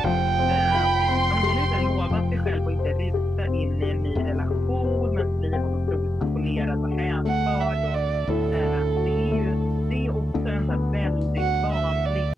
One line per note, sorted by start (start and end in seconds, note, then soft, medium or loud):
0.04 2.06 F1 medium
0.04 2.07 F3 medium
0.04 1.76 G5 loud
0.39 1.07 C4 medium
0.74 2.07 F4 medium
0.74 1.05 B5 loud
1.07 1.75 C4 medium
1.07 2.10 C6 loud
1.43 2.09 G4 medium
1.77 2.10 C4 medium
2.10 4.12 F1 medium
2.10 4.12 F3 medium
2.45 3.12 G4 soft
2.79 4.12 C5 soft
3.14 3.81 G4 medium
3.47 4.81 C4 soft
3.82 4.49 G4 soft
4.15 6.18 F1 medium
4.15 6.18 C3 medium
4.51 5.17 G4 soft
4.84 6.18 C5 soft
5.19 5.86 G4 medium
5.53 6.20 C4 soft
5.53 6.18 G5 medium
5.88 6.21 G4 soft
6.21 8.24 D2 medium
6.21 8.24 D3 medium
6.56 7.23 A3 soft
6.91 8.25 F#4 soft
7.25 8.59 A3 medium
7.25 7.62 F#5 medium
7.60 7.96 E5 medium
7.94 8.31 D5 medium
8.28 10.30 D2 medium
8.28 10.30 A2 medium
8.28 10.01 A4 medium
8.62 9.30 A3 soft
8.96 10.30 F#4 soft
9.32 10.32 A3 medium
10.34 12.34 D2 medium
10.34 12.34 D3 medium
10.69 12.02 B3 soft
11.03 12.34 D4 soft
11.37 12.34 F#4 soft
11.37 11.70 F#5 medium
11.72 12.07 E5 medium
12.05 12.34 D5 medium